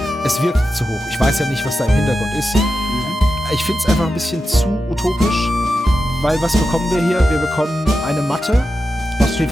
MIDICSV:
0, 0, Header, 1, 6, 480
1, 0, Start_track
1, 0, Key_signature, -3, "major"
1, 0, Tempo, 665188
1, 1352, Time_signature, 4, 2, 24, 8
1, 6861, End_track
2, 0, Start_track
2, 0, Title_t, "Harmonica"
2, 0, Program_c, 0, 22
2, 0, Note_on_c, 0, 75, 87
2, 44, Note_off_c, 0, 75, 0
2, 44, Note_on_c, 0, 74, 87
2, 366, Note_off_c, 0, 74, 0
2, 390, Note_on_c, 0, 79, 97
2, 1197, Note_on_c, 0, 82, 87
2, 1207, Note_off_c, 0, 79, 0
2, 1354, Note_off_c, 0, 82, 0
2, 1358, Note_on_c, 0, 80, 96
2, 1806, Note_off_c, 0, 80, 0
2, 1834, Note_on_c, 0, 84, 107
2, 2284, Note_off_c, 0, 84, 0
2, 2312, Note_on_c, 0, 84, 104
2, 3080, Note_off_c, 0, 84, 0
2, 3587, Note_on_c, 0, 82, 93
2, 3665, Note_on_c, 0, 84, 94
2, 3676, Note_off_c, 0, 82, 0
2, 3734, Note_off_c, 0, 84, 0
2, 3738, Note_on_c, 0, 86, 104
2, 4225, Note_on_c, 0, 84, 105
2, 4236, Note_off_c, 0, 86, 0
2, 4533, Note_off_c, 0, 84, 0
2, 4537, Note_on_c, 0, 82, 99
2, 5022, Note_on_c, 0, 77, 98
2, 5033, Note_off_c, 0, 82, 0
2, 5499, Note_on_c, 0, 75, 83
2, 5509, Note_off_c, 0, 77, 0
2, 5664, Note_off_c, 0, 75, 0
2, 5669, Note_on_c, 0, 75, 92
2, 6041, Note_off_c, 0, 75, 0
2, 6072, Note_on_c, 0, 77, 79
2, 6142, Note_off_c, 0, 77, 0
2, 6147, Note_on_c, 0, 79, 85
2, 6861, Note_off_c, 0, 79, 0
2, 6861, End_track
3, 0, Start_track
3, 0, Title_t, "Upright piano"
3, 0, Program_c, 1, 0
3, 0, Note_on_c, 1, 67, 56
3, 0, Note_on_c, 1, 70, 53
3, 0, Note_on_c, 1, 75, 66
3, 1313, Note_off_c, 1, 67, 0
3, 1317, Note_off_c, 1, 70, 0
3, 1323, Note_off_c, 1, 75, 0
3, 1347, Note_on_c, 1, 68, 62
3, 1356, Note_on_c, 1, 72, 54
3, 1363, Note_on_c, 1, 75, 63
3, 3241, Note_off_c, 1, 68, 0
3, 3245, Note_off_c, 1, 72, 0
3, 3248, Note_off_c, 1, 75, 0
3, 3261, Note_on_c, 1, 65, 72
3, 3269, Note_on_c, 1, 70, 69
3, 3280, Note_on_c, 1, 74, 83
3, 5157, Note_off_c, 1, 65, 0
3, 5162, Note_off_c, 1, 70, 0
3, 5167, Note_off_c, 1, 74, 0
3, 5175, Note_on_c, 1, 67, 59
3, 5185, Note_on_c, 1, 70, 57
3, 5195, Note_on_c, 1, 75, 66
3, 6861, Note_off_c, 1, 67, 0
3, 6861, Note_off_c, 1, 70, 0
3, 6861, Note_off_c, 1, 75, 0
3, 6861, End_track
4, 0, Start_track
4, 0, Title_t, "Steel-string acoustic guitar"
4, 0, Program_c, 2, 25
4, 0, Note_on_c, 2, 51, 84
4, 0, Note_on_c, 2, 55, 60
4, 0, Note_on_c, 2, 58, 64
4, 0, Note_on_c, 2, 63, 61
4, 0, Note_on_c, 2, 67, 67
4, 214, Note_off_c, 2, 55, 0
4, 216, Note_off_c, 2, 67, 0
4, 217, Note_off_c, 2, 58, 0
4, 218, Note_off_c, 2, 63, 0
4, 224, Note_on_c, 2, 67, 55
4, 238, Note_on_c, 2, 63, 46
4, 359, Note_off_c, 2, 51, 0
4, 383, Note_off_c, 2, 67, 0
4, 390, Note_off_c, 2, 63, 0
4, 399, Note_on_c, 2, 46, 83
4, 872, Note_on_c, 2, 55, 56
4, 876, Note_on_c, 2, 58, 54
4, 880, Note_on_c, 2, 63, 59
4, 886, Note_on_c, 2, 67, 61
4, 1176, Note_off_c, 2, 55, 0
4, 1178, Note_off_c, 2, 58, 0
4, 1180, Note_off_c, 2, 63, 0
4, 1183, Note_off_c, 2, 67, 0
4, 1192, Note_on_c, 2, 67, 54
4, 1204, Note_on_c, 2, 63, 41
4, 1322, Note_off_c, 2, 46, 0
4, 1347, Note_off_c, 2, 67, 0
4, 1353, Note_off_c, 2, 63, 0
4, 1353, Note_on_c, 2, 44, 86
4, 1827, Note_on_c, 2, 56, 55
4, 1833, Note_on_c, 2, 60, 59
4, 1837, Note_on_c, 2, 63, 62
4, 1841, Note_on_c, 2, 68, 65
4, 2280, Note_off_c, 2, 44, 0
4, 2293, Note_off_c, 2, 56, 0
4, 2296, Note_off_c, 2, 60, 0
4, 2298, Note_off_c, 2, 63, 0
4, 2300, Note_off_c, 2, 68, 0
4, 2315, Note_on_c, 2, 51, 83
4, 2797, Note_on_c, 2, 56, 54
4, 2800, Note_on_c, 2, 60, 63
4, 2808, Note_on_c, 2, 63, 65
4, 2808, Note_on_c, 2, 68, 61
4, 3241, Note_off_c, 2, 51, 0
4, 3258, Note_off_c, 2, 56, 0
4, 3259, Note_off_c, 2, 60, 0
4, 3263, Note_off_c, 2, 63, 0
4, 3264, Note_off_c, 2, 68, 0
4, 3271, Note_on_c, 2, 46, 81
4, 3748, Note_on_c, 2, 53, 63
4, 3754, Note_on_c, 2, 58, 63
4, 3755, Note_on_c, 2, 62, 62
4, 3763, Note_on_c, 2, 65, 60
4, 4054, Note_off_c, 2, 53, 0
4, 4054, Note_off_c, 2, 65, 0
4, 4057, Note_off_c, 2, 58, 0
4, 4057, Note_off_c, 2, 62, 0
4, 4063, Note_on_c, 2, 65, 53
4, 4074, Note_on_c, 2, 62, 48
4, 4199, Note_off_c, 2, 46, 0
4, 4223, Note_off_c, 2, 65, 0
4, 4226, Note_on_c, 2, 41, 80
4, 4228, Note_off_c, 2, 62, 0
4, 4706, Note_on_c, 2, 53, 55
4, 4712, Note_on_c, 2, 58, 59
4, 4718, Note_on_c, 2, 62, 63
4, 4720, Note_on_c, 2, 65, 61
4, 5156, Note_off_c, 2, 41, 0
4, 5173, Note_off_c, 2, 53, 0
4, 5176, Note_off_c, 2, 58, 0
4, 5179, Note_off_c, 2, 62, 0
4, 5180, Note_off_c, 2, 65, 0
4, 5188, Note_on_c, 2, 51, 84
4, 5669, Note_on_c, 2, 55, 58
4, 5674, Note_on_c, 2, 58, 58
4, 5679, Note_on_c, 2, 63, 59
4, 5685, Note_on_c, 2, 67, 67
4, 5975, Note_off_c, 2, 55, 0
4, 5976, Note_off_c, 2, 67, 0
4, 5977, Note_off_c, 2, 58, 0
4, 5980, Note_off_c, 2, 63, 0
4, 5985, Note_on_c, 2, 67, 62
4, 5999, Note_on_c, 2, 63, 44
4, 6118, Note_off_c, 2, 51, 0
4, 6144, Note_off_c, 2, 67, 0
4, 6151, Note_off_c, 2, 63, 0
4, 6151, Note_on_c, 2, 46, 84
4, 6638, Note_on_c, 2, 55, 56
4, 6642, Note_on_c, 2, 58, 57
4, 6647, Note_on_c, 2, 63, 69
4, 6653, Note_on_c, 2, 67, 58
4, 6861, Note_off_c, 2, 46, 0
4, 6861, Note_off_c, 2, 55, 0
4, 6861, Note_off_c, 2, 58, 0
4, 6861, Note_off_c, 2, 63, 0
4, 6861, Note_off_c, 2, 67, 0
4, 6861, End_track
5, 0, Start_track
5, 0, Title_t, "Upright bass"
5, 0, Program_c, 3, 32
5, 0, Note_on_c, 3, 39, 87
5, 228, Note_off_c, 3, 39, 0
5, 397, Note_on_c, 3, 34, 79
5, 1189, Note_off_c, 3, 34, 0
5, 1361, Note_on_c, 3, 32, 90
5, 2151, Note_off_c, 3, 32, 0
5, 2318, Note_on_c, 3, 39, 83
5, 3110, Note_off_c, 3, 39, 0
5, 3277, Note_on_c, 3, 34, 86
5, 4069, Note_off_c, 3, 34, 0
5, 4234, Note_on_c, 3, 29, 87
5, 5028, Note_off_c, 3, 29, 0
5, 5196, Note_on_c, 3, 39, 84
5, 5989, Note_off_c, 3, 39, 0
5, 6160, Note_on_c, 3, 34, 86
5, 6861, Note_off_c, 3, 34, 0
5, 6861, End_track
6, 0, Start_track
6, 0, Title_t, "Drums"
6, 233, Note_on_c, 9, 38, 32
6, 305, Note_off_c, 9, 38, 0
6, 396, Note_on_c, 9, 38, 33
6, 397, Note_on_c, 9, 36, 106
6, 468, Note_off_c, 9, 38, 0
6, 469, Note_off_c, 9, 36, 0
6, 716, Note_on_c, 9, 38, 31
6, 788, Note_off_c, 9, 38, 0
6, 800, Note_on_c, 9, 38, 33
6, 872, Note_off_c, 9, 38, 0
6, 879, Note_on_c, 9, 36, 80
6, 879, Note_on_c, 9, 38, 99
6, 879, Note_on_c, 9, 44, 74
6, 951, Note_off_c, 9, 36, 0
6, 952, Note_off_c, 9, 38, 0
6, 952, Note_off_c, 9, 44, 0
6, 1196, Note_on_c, 9, 38, 34
6, 1268, Note_off_c, 9, 38, 0
6, 1360, Note_on_c, 9, 36, 95
6, 1362, Note_on_c, 9, 38, 32
6, 1432, Note_off_c, 9, 36, 0
6, 1434, Note_off_c, 9, 38, 0
6, 1679, Note_on_c, 9, 38, 34
6, 1751, Note_off_c, 9, 38, 0
6, 1839, Note_on_c, 9, 36, 79
6, 1840, Note_on_c, 9, 38, 109
6, 1840, Note_on_c, 9, 44, 78
6, 1911, Note_off_c, 9, 36, 0
6, 1912, Note_off_c, 9, 38, 0
6, 1912, Note_off_c, 9, 44, 0
6, 2159, Note_on_c, 9, 38, 31
6, 2231, Note_off_c, 9, 38, 0
6, 2318, Note_on_c, 9, 36, 100
6, 2319, Note_on_c, 9, 38, 33
6, 2390, Note_off_c, 9, 36, 0
6, 2391, Note_off_c, 9, 38, 0
6, 2637, Note_on_c, 9, 38, 32
6, 2709, Note_off_c, 9, 38, 0
6, 2797, Note_on_c, 9, 36, 80
6, 2799, Note_on_c, 9, 38, 106
6, 2799, Note_on_c, 9, 44, 83
6, 2870, Note_off_c, 9, 36, 0
6, 2871, Note_off_c, 9, 38, 0
6, 2871, Note_off_c, 9, 44, 0
6, 3116, Note_on_c, 9, 38, 35
6, 3188, Note_off_c, 9, 38, 0
6, 3194, Note_on_c, 9, 38, 32
6, 3267, Note_off_c, 9, 38, 0
6, 3275, Note_on_c, 9, 36, 97
6, 3275, Note_on_c, 9, 38, 32
6, 3347, Note_off_c, 9, 36, 0
6, 3347, Note_off_c, 9, 38, 0
6, 3593, Note_on_c, 9, 38, 34
6, 3665, Note_off_c, 9, 38, 0
6, 3754, Note_on_c, 9, 36, 77
6, 3755, Note_on_c, 9, 38, 104
6, 3755, Note_on_c, 9, 44, 80
6, 3826, Note_off_c, 9, 36, 0
6, 3827, Note_off_c, 9, 38, 0
6, 3827, Note_off_c, 9, 44, 0
6, 4074, Note_on_c, 9, 38, 32
6, 4146, Note_off_c, 9, 38, 0
6, 4155, Note_on_c, 9, 38, 30
6, 4227, Note_off_c, 9, 38, 0
6, 4234, Note_on_c, 9, 36, 104
6, 4235, Note_on_c, 9, 38, 31
6, 4306, Note_off_c, 9, 36, 0
6, 4307, Note_off_c, 9, 38, 0
6, 4556, Note_on_c, 9, 38, 31
6, 4628, Note_off_c, 9, 38, 0
6, 4639, Note_on_c, 9, 38, 33
6, 4712, Note_off_c, 9, 38, 0
6, 4715, Note_on_c, 9, 36, 79
6, 4721, Note_on_c, 9, 38, 103
6, 4721, Note_on_c, 9, 44, 85
6, 4788, Note_off_c, 9, 36, 0
6, 4793, Note_off_c, 9, 38, 0
6, 4793, Note_off_c, 9, 44, 0
6, 5037, Note_on_c, 9, 38, 33
6, 5109, Note_off_c, 9, 38, 0
6, 5195, Note_on_c, 9, 36, 109
6, 5197, Note_on_c, 9, 38, 30
6, 5267, Note_off_c, 9, 36, 0
6, 5270, Note_off_c, 9, 38, 0
6, 5515, Note_on_c, 9, 38, 33
6, 5587, Note_off_c, 9, 38, 0
6, 5676, Note_on_c, 9, 36, 82
6, 5680, Note_on_c, 9, 38, 103
6, 5680, Note_on_c, 9, 44, 75
6, 5748, Note_off_c, 9, 36, 0
6, 5752, Note_off_c, 9, 38, 0
6, 5752, Note_off_c, 9, 44, 0
6, 6000, Note_on_c, 9, 38, 34
6, 6072, Note_off_c, 9, 38, 0
6, 6157, Note_on_c, 9, 36, 104
6, 6160, Note_on_c, 9, 38, 34
6, 6229, Note_off_c, 9, 36, 0
6, 6232, Note_off_c, 9, 38, 0
6, 6480, Note_on_c, 9, 38, 33
6, 6552, Note_off_c, 9, 38, 0
6, 6638, Note_on_c, 9, 36, 83
6, 6639, Note_on_c, 9, 38, 107
6, 6639, Note_on_c, 9, 44, 78
6, 6710, Note_off_c, 9, 36, 0
6, 6712, Note_off_c, 9, 38, 0
6, 6712, Note_off_c, 9, 44, 0
6, 6861, End_track
0, 0, End_of_file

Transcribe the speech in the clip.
Es wirkt zu hoch. Ich weiß ja nicht, was da im Hintergrund ist. Ich finde es einfach ein bisschen zu utopisch, weil was bekommen wir hier? Wir bekommen eine Matte aus stimmt.